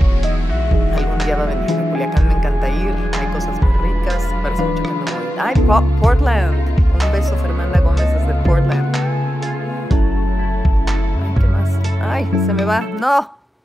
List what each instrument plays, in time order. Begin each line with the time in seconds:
Already playing: fm electric piano E3 D#4 F#4 G#4, clean electric guitar E3 G#3 D#4 F#4, string section F#3 G#3 B3 F#4, synth pluck B5, downlifter
0.01 808-style bass E1, soft synth lead C#5, kick
0.23 clean electric guitar E4, soft synth lead D#5, closed hi-hat
0.49 808-style bass B1, clean electric guitar F#4, soft synth lead E5
0.71 808-style bass E1, fm electric piano E3 D#4 F#4 G#4, kick
0.98 soft synth lead F#5, cross-stick
1.20 clean electric guitar F#4, clap, closed hi-hat
1.47 soft synth lead E5
1.68 fm electric piano E3 D4 F4 G#4, clean electric guitar E3, string section D4 F4, closed hi-hat
1.95 soft synth lead G#5
2.17 808-style bass E1, clean electric guitar E3, soft synth lead G#5, kick, closed hi-hat
2.65 clean electric guitar D4
3.13 clean electric guitar F4, clap, closed hi-hat
3.62 808-style bass E1, clean electric guitar G#3, soft synth lead B5, kick
4.10 clean electric guitar F4, soft synth lead B5, closed hi-hat
4.58 808-style bass D1, fm electric piano E3 D4 F4 B4, clean electric guitar D4, synth pluck F5
4.85 cross-stick
5.07 clean electric guitar F4, clap, closed hi-hat
5.55 808-style bass C#2, fm electric piano C#3 B3 D#4 A4, string section C#3 A3 B3, clean electric guitar C#3, kick, closed hi-hat
5.63 fm electric piano F4
6.04 808-style bass C#2, clean electric guitar C#3, kick, closed hi-hat
6.52 clean electric guitar D#4
6.78 808-style bass C#2, clean electric guitar F4, kick
7.00 clean electric guitar A4, soft synth lead D#5, synth pluck G#5, clap, closed hi-hat
7.28 soft synth lead C#5
7.49 clean electric guitar B3
7.75 808-style bass C#2, soft synth lead C#5, kick
7.97 clean electric guitar A4, soft synth lead D#5, closed hi-hat
8.17 soft synth lead E5
8.25 soft synth lead F5
8.45 fm electric piano C#3 B3 F4 B4, 808-style bass C#3, clean electric guitar F4, kick
8.72 soft synth lead F#5, cross-stick
8.94 clean electric guitar A4, soft synth lead G#5, clap, closed hi-hat
9.42 clean electric guitar F4, soft synth lead G#5, closed hi-hat
9.91 808-style bass F#1, string section C#3 F#3 E4, fm electric piano F#3 C#4 E4 A4, clean electric guitar F#3, soft synth lead A5, kick, closed hi-hat
10.39 clean electric guitar E4
10.65 808-style bass F#1, kick
10.88 clean electric guitar A4, clap, closed hi-hat
11.14 808-style bass F#2
11.36 808-style bass F#2, clean electric guitar C#4, kick
11.84 clean electric guitar A4, closed hi-hat
12.32 fm electric piano F#3 C#4 E4 A4, clean electric guitar E4
12.59 cross-stick
12.81 clean electric guitar A4